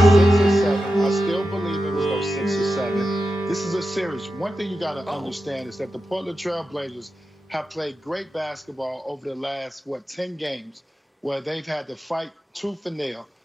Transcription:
Already playing: G2 D3 G3
0.43 G3
0.92 G3
1.43 G2
1.92 D3
2.42 G3
2.91 G3

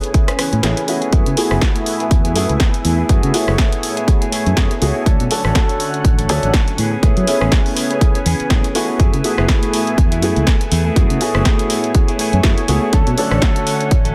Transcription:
Already playing: A3 B3 C#4 E4 G#4 B4 G#5
0.04 closed hi-hat
0.14 A3 B3 C#4 E4 G#4, kick, closed hi-hat
0.27 B3 C#4 G#4, cross-stick, closed hi-hat
0.38 E3 B3 C#4 G#4, cross-stick, open hi-hat
0.53 A2, closed hi-hat
0.63 A1 E3 A3 B3 C#4 E4 G#4, snare, closed hi-hat
0.77 closed hi-hat
0.87 E3 A3 B3 C#4 E4 F#4 G#4, open hi-hat
1.01 B3 C#4 G#4, closed hi-hat
1.12 F#2 A3 B3 E4 G#4 B4, kick, closed hi-hat
1.26 C#3, closed hi-hat
1.37 A3 B3 E4 F#4 G#4, open hi-hat
1.51 F#1 B3 E4 G#4, cross-stick
1.61 G#4, kick, snare, closed hi-hat
1.75 B3 E4 G#4, closed hi-hat
1.86 open hi-hat
2.00 B3 E4 G#4, closed hi-hat
2.11 E2, kick, closed hi-hat
2.24 B3 E4 G#4, closed hi-hat
2.35 F#2 A3 B3 E4 F#4 G#4, open hi-hat
2.49 C#2, closed hi-hat
2.60 A3 B3 E4 G#4, kick, snare, closed hi-hat
2.74 closed hi-hat
2.84 E2 A3 B3 E4 G#4, open hi-hat
2.98 B3 E4 G#4
3.09 F#2 A3 B3 E4 F#4 G#4 C#5, kick, closed hi-hat
3.23 C#3, closed hi-hat
3.33 A3 B3 E4 F#4 G#4, open hi-hat
3.47 F#1 B3 E4 G#4, cross-stick
3.58 A3 B3 E4 G#4, kick, snare, closed hi-hat
3.72 B3 E4 G#4, closed hi-hat
3.83 open hi-hat
3.97 B3 E4 G#4, closed hi-hat
4.07 A3 B3 E4 F#4 G#4, kick, closed hi-hat
4.21 B3 E4 G#4, closed hi-hat
4.32 A3 B3 E4 G#4, open hi-hat
4.46 F#2, closed hi-hat
4.57 A3 B3 E4 F#4 G#4, kick, snare, closed hi-hat
4.71 closed hi-hat
4.81 C#2 A3 B3 E4 F#4 G#4, open hi-hat
4.95 B3 E4 G#4
5.05 D2 D3 F#3 A3 C#4 D4 F#4 A4 F#5, kick, closed hi-hat
5.20 B2, closed hi-hat
5.30 A3 C#4 D4 F#4 A4, open hi-hat
5.44 A1 A3 C#4 A4, cross-stick
5.55 D3 F#3 A3 C#4 F#4 A4, kick, snare, closed hi-hat
5.69 A3 C#4 A4, closed hi-hat
5.80 open hi-hat
5.94 closed hi-hat
6.05 A1, kick, closed hi-hat
6.18 A3 C#4 A4, closed hi-hat
6.29 D2 F#3 A3 C#4 D4 F#4 A4, open hi-hat
6.43 A1, closed hi-hat
6.53 F#3 A3 C#4 A4, kick, snare, closed hi-hat
6.68 closed hi-hat
6.77 A2 E3 B3 C#4 G#4 B4 G#5, open hi-hat
6.92 B3 C#4 G#4
7.02 A2 E3 A3 B3 C#4 E4 G#4, kick, closed hi-hat
7.16 F#3 B3 C#4 G#4, closed hi-hat
7.27 A3 B3 C#4 E4 G#4, open hi-hat
7.41 A1 B3 C#4 G#4, cross-stick
7.51 E3 A3 B3 C#4 E4 G#4, kick, snare, closed hi-hat
7.65 B3 C#4 G#4, open hi-hat
7.77 open hi-hat
7.90 B3 C#4 G#4, closed hi-hat
8.01 A3 B3 C#4 E4 G#4, kick, closed hi-hat
8.14 B3 C#4 G#4, closed hi-hat
8.25 E2 E3 B3 C#4 G#4, open hi-hat
8.40 muted fingered electric bass stroke, closed hi-hat
8.50 A1 E3 A3 B3 C#4 E4 G#4, kick, snare, closed hi-hat
8.64 closed hi-hat
8.74 E3 A3 B3 C#4 E4 F#4 G#4, open hi-hat
8.88 B3 C#4 G#4
8.99 F#2 A3 B3 E4 F#4 G#4 G#5, kick, closed hi-hat
9.13 C#3 B3 E4 G#4, closed hi-hat
9.24 A3 B3 E4 F#4 G#4, open hi-hat
9.37 F#1 B3 E4 G#4, cross-stick
9.48 A3 B3 E4 F#4 G#4, kick, snare, closed hi-hat
9.62 B3 E4 G#4, closed hi-hat
9.73 open hi-hat
9.87 closed hi-hat
9.98 E2, kick, closed hi-hat
10.11 B3 E4 G#4, closed hi-hat
10.22 F#2 A3 B3 E4 F#4 G#4, open hi-hat
10.36 C#2, closed hi-hat
10.46 A3 B3 E4 G#4, kick, snare, closed hi-hat
10.61 closed hi-hat
10.71 E2 A3 B3 E4 G#4, open hi-hat
10.85 B3 E4 G#4
10.96 F#2 A3 B3 E4 F#4 G#4 C#5, kick, closed hi-hat
11.10 C#3, closed hi-hat
11.21 A3 B3 E4 F#4 G#4, open hi-hat
11.34 F#1 B3 E4 G#4, cross-stick
11.45 A3 B3 E4 G#4, kick, snare, closed hi-hat
11.59 B3 E4 G#4, closed hi-hat
11.70 open hi-hat
11.84 closed hi-hat
11.94 A3 B3 E4 F#4 G#4, kick, closed hi-hat
12.08 B3 E4 G#4, closed hi-hat
12.19 A3 B3 E4 G#4, open hi-hat
12.33 F#2, closed hi-hat
12.43 A3 B3 E4 F#4 G#4, kick, snare, closed hi-hat
12.58 closed hi-hat
12.68 C#2 A3 B3 E4 F#4 G#4, open hi-hat
12.82 B3 E4 G#4
12.93 D2 D3 F#3 A3 C#4 D4 F#4 A4 F#5, kick, closed hi-hat
13.07 B2, closed hi-hat
13.18 A3 C#4 D4 F#4 A4, open hi-hat
13.31 A1 A3 C#4 A4, cross-stick
13.42 D3 F#3 A3 C#4 F#4 A4, kick, snare, closed hi-hat
13.56 A3 C#4 A4, closed hi-hat
13.67 open hi-hat
13.81 closed hi-hat
13.91 A1, kick, closed hi-hat
14.05 A3 C#4 A4, closed hi-hat

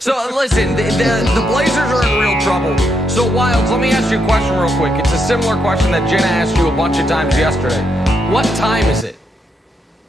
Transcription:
0.51 F#1 F#2 F#3 C#4 A4, kick, closed hi-hat
0.90 closed hi-hat
1.27 A1 A2, kick, closed hi-hat
1.66 snare, closed hi-hat
2.02 C#2 C#3, kick, closed hi-hat
2.40 closed hi-hat
2.78 F#1 F#2, kick, closed hi-hat
3.16 closed hi-hat
3.54 A1 A2, kick, closed hi-hat
3.91 snare, closed hi-hat
4.29 C#2 C#3, kick, closed hi-hat
4.68 closed hi-hat
5.05 F#1 F#2, kick, closed hi-hat
5.42 closed hi-hat
5.80 A1 A2, kick, closed hi-hat
6.18 snare, closed hi-hat
6.55 C#2 C#3, kick, closed hi-hat
6.93 closed hi-hat
7.31 F#1 F#2, kick, closed hi-hat
7.69 closed hi-hat
8.06 A1 A2, kick, closed hi-hat
8.43 snare, closed hi-hat
8.82 A1 A2, kick, closed hi-hat

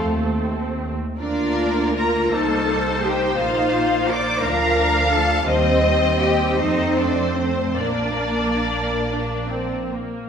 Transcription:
Already playing: A3 C4 A4
0.02 D#2
1.19 D2 A#3 D4 F4 A#4 D5
1.95 A#4 A#5
2.32 C2 D#4 A4 C5 A5
3.05 G4 G5
3.39 A#1 A#3 F4 F5
4.08 D5 D6
4.42 D2 F3 D4 A#4 F5 A#5
5.11 A4 A5
5.47 D#2 G3 C4 C5 D#5
6.21 G4 G5
6.58 F2 A3 D#4 C5 D#5
6.97 D4 D5
7.37 C4 C5
7.77 A#1 A#3 D4 A#4 D5
9.09 D4
9.48 C4
9.92 A#3

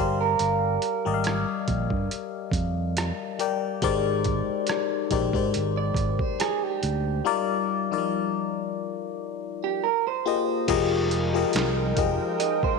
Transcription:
Already playing: G1 G3 G4 A#4 C5 D5
0.00 F5
0.21 A#4
0.39 G1, closed hi-hat
0.82 closed hi-hat
1.05 G#1 G3 G4 A#4 D5 D#5
1.14 F5
1.24 cross-stick, closed hi-hat
1.68 A#1, kick, closed hi-hat
1.90 G2, kick
2.11 closed hi-hat
2.51 F2, kick, closed hi-hat
2.97 cross-stick, closed hi-hat
3.39 G3 G4 A#4 D5 G5, closed hi-hat
3.82 G#1 G#3 D#4 G4 A#4 C5 D5, kick, closed hi-hat
4.24 kick, closed hi-hat
4.49 muted fingered electric bass stroke
4.67 cross-stick, closed hi-hat
5.11 A#1 G#3 D#4 G4 A#4 C5 D5, kick, closed hi-hat
5.33 G#2 G#3 D#4 G4 A#4 C5 D5, kick
5.54 G#1, closed hi-hat
5.77 D5
5.94 G#1, kick, closed hi-hat
6.19 C5, kick
6.40 G#4, cross-stick, closed hi-hat
6.63 G4
6.83 D2, closed hi-hat
7.25 G3 D#4 F4 A#4 D5
7.91 F3 D#4 F4 A#4 D5
7.98 G3
9.64 G4
9.84 A#4
10.07 C5
10.25 A#3 F4 G4 G#4 C5 D#5
10.68 F1 F3 G#3 D#4 F4 G4 G#4 A#4 D#5 G5, kick, closed hi-hat, crash
11.11 closed hi-hat
11.34 F3 F4 G4 G#4 A#4 D#5
11.53 C2, snare, clap, closed hi-hat
11.96 F1 F3 F4 G4 G#4 A#4 D#5, kick, closed hi-hat
12.40 D#5, closed hi-hat
12.63 C5, kick

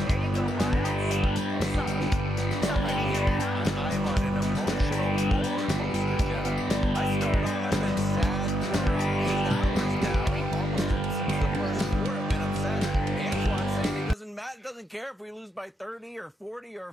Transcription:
Already playing: G3 B3 D4 G4 B4 D5 G5 B5
0.07 G1 G2, kick, closed hi-hat, tambourine
0.23 tambourine
0.33 B3, closed hi-hat
0.48 tambourine
0.59 G1 D4, snare, closed hi-hat, tambourine
0.73 kick, tambourine
0.84 G4, closed hi-hat, tambourine
1.11 D4, closed hi-hat
1.24 kick, tambourine
1.36 G3, closed hi-hat, tambourine
1.50 tambourine
1.60 G1 B3, snare, closed hi-hat, tambourine
1.74 kick, snare, tambourine
1.86 G1 G3, closed hi-hat, tambourine
2.00 snare, tambourine
2.12 G1 G2, kick, closed hi-hat, tambourine
2.37 B3, snare, closed hi-hat
2.51 snare, tambourine
2.62 G1 D4, snare, closed hi-hat, tambourine
2.76 kick
2.88 G4, closed hi-hat, tambourine
3.13 D4, closed hi-hat, tambourine
3.27 kick, tambourine
3.39 G3, closed hi-hat, tambourine
3.65 G1 B3, snare, closed hi-hat, tambourine
3.90 G1 G3, closed hi-hat, tambourine
4.04 snare, tambourine
4.16 G1 G2, kick, closed hi-hat, tambourine
4.41 B3, snare, closed hi-hat
4.55 snare, tambourine
4.66 G1 D4, snare, closed hi-hat, tambourine
4.80 kick
4.91 G4, closed hi-hat, tambourine
5.16 D4, closed hi-hat, tambourine
5.31 kick, tambourine
5.42 G3, closed hi-hat, tambourine
5.57 snare
5.68 G1 B3, snare, closed hi-hat, tambourine
5.93 G1 G3, closed hi-hat, tambourine
6.07 tambourine
6.18 G1 G2, kick, closed hi-hat, tambourine
6.45 B3, closed hi-hat
6.58 tambourine
6.69 G1 D4, snare, closed hi-hat, tambourine
6.83 kick, tambourine
6.94 G4, closed hi-hat, tambourine
7.20 D4, closed hi-hat, tambourine
7.34 kick
7.45 G3, closed hi-hat, tambourine
7.71 G1 B3, snare, closed hi-hat, tambourine
7.85 snare
7.96 G1 G3, closed hi-hat, tambourine
8.10 tambourine
8.21 G1 G2, kick, closed hi-hat
8.35 tambourine
8.47 B3, closed hi-hat, tambourine
8.61 snare, tambourine
8.72 G1 D4, snare, closed hi-hat, tambourine
8.86 kick, tambourine
8.99 G4, closed hi-hat, tambourine
9.12 tambourine
9.24 D4, snare, tambourine
9.38 tambourine
9.50 G3, mid tom, tambourine
9.63 kick
9.75 G1 B3, snare, tambourine
9.89 tambourine
10.00 G1 G3, snare, tambourine
10.14 kick
10.25 G1 G2 D3 G4 B4 D5 F5 G5, kick, ride
10.29 G3
10.52 G1, ride
10.76 G2 D3 G3, snare, ride, tambourine
10.91 kick
11.04 ride
11.27 G1 G2 D3 G3, ride
11.42 kick
11.52 D3 G3, ride
11.77 G2 D3 G3, ride, tambourine
11.81 snare
11.93 kick
12.03 D3 G3, ride
12.29 G1 G2 D3 G3, kick, ride
12.55 G1, ride
12.80 G2 D3 G3, snare, ride, tambourine
12.94 kick
13.07 ride
13.31 G1 G2 D3 G3, ride
13.46 kick
13.57 D3 G3, ride
13.83 G2 D3 G3, snare, ride, tambourine
14.08 G#1 D#3 G#3 G#4 C5 D#5, kick, ride

